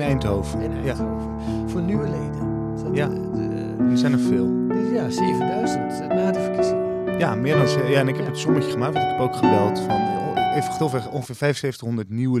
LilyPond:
<<
  \new Staff \with { instrumentName = "Grand piano" } { \time 4/4 \key d \major \tempo 4 = 64 << { r1 | r4. a''16 fis''16 fis''8 e''16 d''16 e''8 d''8 | d''4 r8 fis''8 a''8 g''8 fis''4 | } \\ { r1 | r1 | fis'2 fis''2 | } >> }
  \new Staff \with { instrumentName = "Grand piano" } { \clef bass \time 4/4 \key d \major d,8 a,8 a8 a,8 d8 a,8 fis8 a,8 | b,8 fis8 a'8 fis8 d'8 fis8 fis'8 fis8 | d4 <cis' d' fis'>4 <fis cis' d'>4 r4 | }
>>